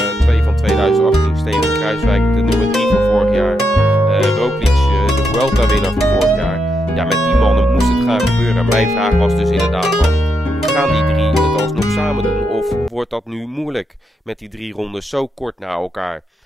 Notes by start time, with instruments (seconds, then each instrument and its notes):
Already playing: nylon-string guitar G#3 D#4 G#4 A#4
0.00 bouzouki A#4
0.20 upright bass D2, nylon-string guitar A#2
0.67 nylon-string guitar G#3 D#4 A#4, bouzouki G4
1.12 upright bass D#2, nylon-string guitar D#3, bouzouki G#4
1.53 bouzouki B4
1.58 nylon-string guitar D#4 G#4 A#4
1.63 bouzouki A#4
2.02 upright bass A#1, nylon-string guitar A#3
2.47 nylon-string guitar D#4 G#4 A#4
2.52 bouzouki G#4
2.74 bouzouki C5
2.90 upright bass G#1, nylon-string guitar G#3
3.34 nylon-string guitar F#4 G#4 D#5
3.60 bouzouki C#5
3.76 upright bass G#2, nylon-string guitar D#3
4.19 nylon-string guitar F#4 G#4 C5, bouzouki A#4
4.63 upright bass C#2, nylon-string guitar C#3, bouzouki B4
5.07 nylon-string guitar C#4 E4 G#4, bouzouki C#5
5.17 bouzouki C#5
5.25 bouzouki C#5
5.34 bouzouki C#5
5.40 bouzouki C#5
5.47 bouzouki C#5
5.52 upright bass A#1, nylon-string guitar G#3, bouzouki C#5
5.62 bouzouki C#5
5.69 bouzouki C#5
5.74 upright bass G#1, bouzouki C#5
5.84 bouzouki C#5
5.96 upright bass G1, nylon-string guitar C#4 E4 G#4
6.01 bouzouki D#5
6.21 upright bass E1, bouzouki D#5
6.32 bouzouki E5
6.42 upright bass E2, nylon-string guitar E3
6.87 nylon-string guitar B3 E4 G#4
7.12 bouzouki C#5
7.32 upright bass B1, nylon-string guitar B2
7.78 nylon-string guitar B3 E4 G#4, bouzouki B4
8.20 upright bass A#1, nylon-string guitar A#3, bouzouki C5
8.27 bouzouki A#4
8.67 nylon-string guitar G#4 A#4 D5
8.72 bouzouki G#4
9.11 upright bass D2, nylon-string guitar F3
9.56 bouzouki F4, nylon-string guitar G#4 A#4 D5
9.83 bouzouki G4 G#4
9.92 bouzouki G#4
10.00 upright bass D#2, nylon-string guitar D#3, bouzouki A#4
10.45 nylon-string guitar C#4 D#4 G#4
10.63 bouzouki D#5
10.68 bouzouki C#5
10.89 upright bass D#2, nylon-string guitar D#3
11.33 nylon-string guitar C#4 D#4 G4, bouzouki B4
11.58 bouzouki A#4
11.78 upright bass G#1, nylon-string guitar G#3
11.82 bouzouki G#4
12.23 nylon-string guitar G#4 A#4 B4
12.71 upright bass D#2, nylon-string guitar B2